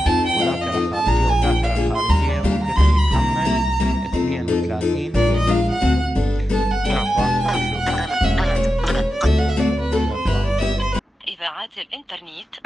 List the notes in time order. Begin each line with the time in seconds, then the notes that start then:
0.06 F2 F3 C4 D#4 A4 A5
0.26 G5
0.38 F3 C4 D#4 A4 F5
0.61 D#5
0.72 F3 C4 D#4 A4
0.93 A5
1.06 A#1 D3 F3 A#3 D4 G#4 A#5
1.29 G#5
1.42 D3 F3 A#3 D4 G#4 G5
1.62 F5
1.75 D3 F3 A#3 D4 G#4
1.95 C6
2.09 D#2 D#3 G3 A#3 D4 G4 A#5
2.30 D5
2.43 D#2 D#3 G3 A#3 D4 G4 F5
2.63 A#5
2.76 D2 D#3 G3 A#3 D4 G4 C6
2.98 B5
3.11 C2 C3 G3 A#3 E4 G4 A#5
3.45 C3 G3 A#3 E4 G4
3.80 C3 G3 A#3 E4 G4
4.12 F2 F3 C4 D#4 A4
4.48 F3 C4 D#4 A4
4.81 F3 C4 D#4 A4
5.14 A#1 F3 G#3 D4 F4 A#4 D5
5.36 D#5
5.47 F3 G#3 D4 F4 A#4 F5
5.71 F#5
5.81 D2 D3 A3 C4 F#4 A4
6.15 G1 G3 B3 D4 A4
6.49 G3 B3 D4 A4 A5
6.71 F#5
6.84 G3 B3 D4 A4 G5
7.05 G#5
7.17 E1 E3 B3 D4 G4 A5
7.40 G#5
7.53 E3 B3 D4 G4 G5
7.76 F#5
7.86 E3 B3 D4 G4 G5
8.09 F#5
8.21 E1 E3 A3 C#4 G4 E5
8.43 D5
8.55 E3 A3 C#4 G4 C#5
8.78 B4
8.88 E3 A3 C#4 G4
8.92 C#5
9.12 D5
9.22 D2 D3 A3 C4 F#4 A4 E5
9.38 F#5
9.49 E5
9.56 D3 A3 C4 F#4 A4 D5
9.80 B4
9.92 D3 A3 C4 F#4 A4
10.12 C5
10.25 G1 G3 B3 E4 G4 B4
10.46 D5
10.58 G3 B3 E4 E5
10.62 G4
10.80 C5
10.92 G3 B3 E4 G4 B4